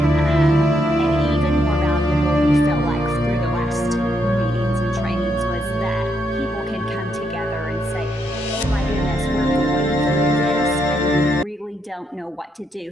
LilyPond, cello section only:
\new Staff \with { instrumentName = "Cello section" } { \time 4/4 \key a \phrygian \tempo 4 = 84 e'2 d'2 | bes2 g2 | a2. r8 a8 | \key d \minor c'2 d'2 | }